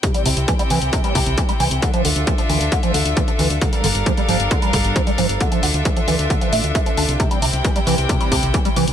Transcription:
<<
  \new Staff \with { instrumentName = "String section" } { \time 4/4 \key c \mixolydian \tempo 4 = 134 <c c' e' g' g''>1 | <d d' f' a' e''>1 | <g d' bes' f''>1 | <d d' f' e''>1 |
<c c' e' g' g''>1 | }
  \new Staff \with { instrumentName = "Acid bass" } { \clef bass \time 4/4 \key c \mixolydian c16 g16 c16 r16 e16 g16 e16 r16 c16 g16 c16 r16 e16 g16 e16 r16 | d16 f16 d16 r16 e16 f16 e16 r16 d16 f16 d16 r16 e16 f16 e16 r16 | d16 g16 d16 r16 f16 g16 f16 r16 d16 g16 d16 r16 f16 g16 f16 r16 | d16 f16 d16 r16 e16 f16 e16 r16 d16 f16 a16 r16 a16 f16 d'16 r16 |
c16 g16 c16 r16 e16 g16 e16 r16 c16 g16 c16 r16 e16 g16 e16 r16 | }
  \new Staff \with { instrumentName = "FM bass" } { \clef bass \time 4/4 \key c \mixolydian r8 c,16 c,16 r8 c,16 c,16 r8 c,16 c,16 r8 c,16 c,16 | r8 d,16 d,16 r8 d,16 d,16 r8 d,16 d,16 r8 d,16 d,16 | r8 g,,16 g,,16 r8 g,,16 g,,16 r8 g,,16 g,,16 r8 g,,16 g,,16 | r8 d,16 d,16 r8 d,16 d,16 r8 a,,16 d,16 r8 d,16 c,16 |
r8 c,16 c,16 r8 c,16 c,16 r8 c,16 c,16 r8 c,16 c,16 | }
  \new DrumStaff \with { instrumentName = "Drums" } \drummode { \time 4/4 <hh bd>16 hh16 hho16 hh16 <hh bd>16 hh16 hho16 hh16 <hh bd>16 hh16 <hho bd>16 hh16 <hh bd>16 hh16 hho16 hh16 | <hh bd>16 hh16 hho16 hh16 <hh bd>16 hh16 hho16 hh16 <hh bd>16 hh16 hho16 hh16 <hh bd>16 hh16 hho16 hh16 | <hh bd>16 hh16 hho16 hh16 <hh bd>16 hh16 hho16 hh16 <hh bd>16 hh16 <hho bd>16 hh16 <hh bd>16 hh16 hho16 hh16 | <hh bd>16 hh16 hho16 hh16 <hh bd>16 hh16 hho16 hh16 <hh bd>16 hh16 hho16 hh16 <hh bd>16 hh16 hho16 hh16 |
<hh bd>16 hh16 hho16 hh16 <hh bd>16 hh16 hho16 hh16 <hh bd>16 hh16 <hho bd>16 hh16 <hh bd>16 hh16 hho16 hh16 | }
>>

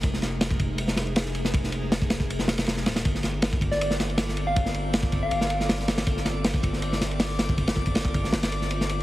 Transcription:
<<
  \new Staff \with { instrumentName = "Synth texture" } { \time 4/4 \key g \phrygian \tempo 4 = 159 r1 | r1 | <d'' d'''>1~ | <d'' d'''>1~ |
<d'' d'''>1~ | <d'' d'''>1 | }
  \new Staff \with { instrumentName = "Soft synth lead" } { \time 4/4 \key g \phrygian r1 | r1 | r4. r16 d''8 r4. f''16~ | f''16 r4. f''4. r8. |
r1 | r1 | }
  \new Staff \with { instrumentName = "Ambient pad" } { \time 4/4 \key g \phrygian <aes bes ees' aes'>1~ | <aes bes ees' aes'>1 | <c' f' a'>1~ | <c' f' a'>1~ |
<c' f' a'>1~ | <c' f' a'>1 | }
  \new Staff \with { instrumentName = "Sub bass" } { \clef bass \time 4/4 \key g \phrygian f,,2~ f,,8 f,,4.~ | f,,2 f,,4. ees,,8 | g,,2~ g,,8 g,,4.~ | g,,2 g,,2 |
g,,2~ g,,8 g,,4.~ | g,,2 g,,2 | }
  \new DrumStaff \with { instrumentName = "Drums" } \drummode { \time 4/4 <bd cymr>16 sn16 <cymr sn>8 <cymr sn>16 bd16 <bd cymr>8 cymr16 sn16 <cymr sn>16 cymr16 <cymr sn>16 sn16 cymr16 sn16 | <bd cymr>16 sn16 cymr8 <cymr sn>16 bd16 <cymr sn>16 bd16 cymr16 sn16 <cymr sn>16 <cymr sn>16 <cymr sn>16 sn16 <cymr sn>16 <cymr sn>16 | <bd cymr>16 sn16 <cymr sn>8 <cymr sn>16 bd16 <bd cymr>16 sn16 cymr16 sn16 <cymr sn>16 cymr16 <cymr sn>16 sn16 cymr8 | <bd cymr>16 sn16 cymr8 <cymr sn>16 bd16 <bd cymr>8 cymr16 sn16 cymr16 sn16 <cymr sn>16 sn16 <cymr sn>16 <cymr sn>16 |
<bd cymr>16 sn16 <cymr sn>8 <cymr sn>16 bd16 <bd cymr>16 sn16 cymr16 sn16 <cymr sn>16 cymr16 <cymr sn>16 sn16 <cymr sn>16 bd16 | <bd cymr>16 <cymr sn>16 bd16 <bd cymr>16 <cymr sn>16 bd16 <bd cymr>16 sn16 <cymr sn>16 <cymr sn>16 cymr16 sn16 cymr16 sn16 cymr8 | }
>>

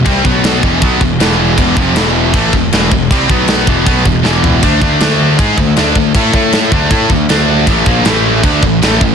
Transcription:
<<
  \new Staff \with { instrumentName = "Distorted electric guitar" } { \clef bass \time 4/4 \tempo 4 = 157 <c g c'>8 <b, fis b>4 <e, b, e>8 <b, fis b>8 <e, b,>8 <e, b, e>4 | <e, b, e>8 <f, c f>8 <e, b, e>4 <a, e a>8 <e, b,>8 <e, b, e>8 <e, b,>8 | <c g c'>8 <b, fis b>4 <e, b, e>8 <b, fis b>8 <e, b,>8 <e, b, e>4 | <d a d'>8 <d a d'>8 <d a d'>4 <gis dis' gis'>8 <d a>8 <d a d'>8 <d a>8 |
<a e' a'>8 <a e' a'>4 <d a d'>8 <a e' a'>8 <d a>8 <d a d'>4 | <a, e a>8 <ais, f ais>8 <a, e a>4 <d a d'>8 <a, e>8 <a, e a>8 <a, e>8 | }
  \new Staff \with { instrumentName = "Distorted electric guitar" } { \clef bass \time 4/4 <c g c'>8 <b, fis b>4 <e, b, e>8 <b, fis b>8 <e, b,>8 <e, b, e>4 | <e, b, e>8 <f, c f>8 <e, b, e>4 <a, e a>8 <e, b,>8 <e, b, e>8 <e, b,>8 | <c g c'>8 <b, fis b>4 <e, b, e>8 <b, fis b>8 <e, b,>8 <e, b, e>4 | <d a d'>8 <d a d'>8 <d a d'>4 <gis dis' gis'>8 <d a>8 <d a d'>8 <d a>8 |
<a e' a'>8 <a e' a'>4 <d a d'>8 <a e' a'>8 <d a>8 <d a d'>4 | <a, e a>8 <ais, f ais>8 <a, e a>4 <d a d'>8 <a, e>8 <a, e a>8 <a, e>8 | }
  \new Staff \with { instrumentName = "Distorted electric guitar" } { \clef bass \time 4/4 <c g c'>8 <b, fis b>4 <e, b, e>8 <b, fis b>8 <e, b,>8 <e, b, e>4 | <e, b, e>8 <f, c f>8 <e, b, e>4 <a, e a>8 <e, b,>8 <e, b, e>8 <e, b,>8 | <c g c'>8 <b, fis b>4 <e, b, e>8 <b, fis b>8 <e, b,>8 <e, b, e>4 | <d a d'>8 <d a d'>8 <d a d'>4 <gis dis' gis'>8 <d a>8 <d a d'>8 <d a>8 |
<a e' a'>8 <a e' a'>4 <d a d'>8 <a e' a'>8 <d a>8 <d a d'>4 | <a, e a>8 <ais, f ais>8 <a, e a>4 <d a d'>8 <a, e>8 <a, e a>8 <a, e>8 | }
  \new Staff \with { instrumentName = "Picked electric bass" } { \clef bass \time 4/4 c,8 b,,4 e,,8 b,,8 e,,8 e,,4 | e,,8 f,,8 e,,4 a,,8 e,,8 e,,8 e,,8 | c,8 b,,4 e,,8 b,,8 e,,8 e,,4 | d,8 d,8 d,4 gis,8 d,8 d,8 d,8 |
a,8 a,4 d,8 a,8 d,8 d,4 | a,,8 ais,,8 a,,4 d,8 a,,8 a,,8 a,,8 | }
  \new DrumStaff \with { instrumentName = "Drums" } \drummode { \time 4/4 <cymc bd>8 bd8 <cymc sn>8 bd8 <cymc bd>8 bd8 <cymc sn>4 | <cymc bd>8 bd8 <cymc sn>4 <cymc bd>8 bd8 <cymc sn>8 bd8 | <cymc bd>8 bd8 <cymc sn>8 bd8 <cymc bd>8 bd8 sn8 tomfh8 | <cymc bd>8 bd8 <cymc sn>4 <cymc bd>8 bd8 <cymc sn>8 bd8 |
<cymc bd>8 bd8 <cymc sn>8 bd8 <cymc bd>8 bd8 <cymc sn>4 | <cymc bd>8 bd8 <cymc sn>4 <cymc bd>8 bd8 <cymc sn>8 bd8 | }
>>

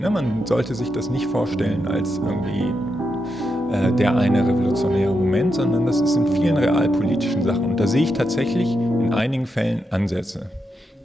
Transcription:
<<
  \new Staff \with { instrumentName = "Grand piano" } { \time 6/8 \key b \minor \tempo 4. = 53 b,,8 b8 <d' fis'>8 <d' fis'>8 fis,8 <d' fis'>8 | b,,8 b8 <e' g'>8 <e' g'>8 b,8 <e' g'>8 | b,,8 fis8 <d' fis'>8 <d' fis'>8 fis,8 <d' fis'>8 | ais,,8 fis8 <cis' e'>8 <cis' e'>8 ais,8 <cis' e'>8 | }
  \new Staff \with { instrumentName = "French horn" } { \time 6/8 \key b \minor r2. | r4. b4. | g'8 fis'8 e'8 d'4. | cis'8 ais4 ais4. | }
>>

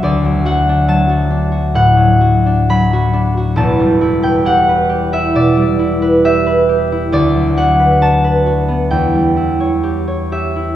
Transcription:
\new Staff \with { instrumentName = "Harp" } { \time 4/4 \key d \major \tempo 4 = 68 << { <d'' e'' fis''>8 fis''8 a''4 fis''4 b''4 | a''8. g''16 fis''8. e''16 d''4 e''4 | d''8 fis''8 a''4 g''4. e''8 | } \\ { <d, fis d' fis'>16 fis16 fis'16 d'16 fis16 fis'16 d'16 fis'16 a,16 fis16 fis'16 d'16 fis16 fis'16 d'16 fis'16 | <e,, e,>16 g16 e'16 b'16 g'16 b'16 g'16 e'16 b,16 g16 e'16 b'16 g'16 b'16 g'16 e'16 | d,16 fis16 fis'16 b'16 fis'16 b'16 fis'16 b16 e,16 g16 e'16 cis''16 g'16 cis''16 g'16 e'16 | } >> }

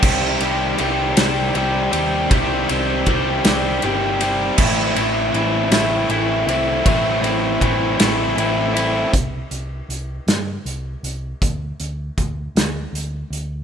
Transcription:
<<
  \new Staff \with { instrumentName = "Overdriven electric guitar" } { \time 6/8 \key c \lydian \tempo 4. = 53 <c ees g c' g'>8 <g c' g'>8 <ees g c' g'>8 <g c' g'>8 <ees g c' g'>8 <g c' g'>8 | <c ees g c' g'>8 <g c' g'>8 <ees g c' g'>8 <g c' g'>8 <ees g c' g'>8 <g c' g'>8 | <a, e a c' e'>8 <a c' e'>8 <e a c' e'>8 <a c' e'>8 <e a c' e'>8 <a c' e'>8 | <a, e a c' e'>8 <a c' e'>8 <e a c' e'>8 <a c' e'>8 <e a c' e'>8 <a c' e'>8 |
r2. | r2. | }
  \new Staff \with { instrumentName = "Picked electric bass" } { \clef bass \time 6/8 \key c \lydian c,8 c,8 c,8 c,8 c,8 ees,8 | c,8 c,8 c,8 c,8 g,,4 | a,,8 a,,8 a,,8 a,,8 a,,8 c,8 | a,,8 a,,8 a,,8 a,,8 a,,4 |
c,8 c,8 c,8 g,8 c,8 c,8 | d,8 d,8 d,8 d,8 d,8 d,8 | }
  \new DrumStaff \with { instrumentName = "Drums" } \drummode { \time 6/8 <cymc bd>8 cymr8 cymr8 <cymr sn>8 cymr8 cymr8 | <bd cymr>8 cymr8 <bd cymr>8 <cymr sn>8 cymr8 cymr8 | <cymc bd>8 cymr8 cymr8 <cymr sn>8 cymr8 cymr8 | <bd cymr>8 cymr8 <bd cymr>8 <cymr sn>8 cymr8 cymr8 |
<hh bd>8 hh8 hh8 <hh sn>8 hh8 hh8 | <hh bd>8 hh8 <hh bd>8 <hh sn>8 hh8 hh8 | }
>>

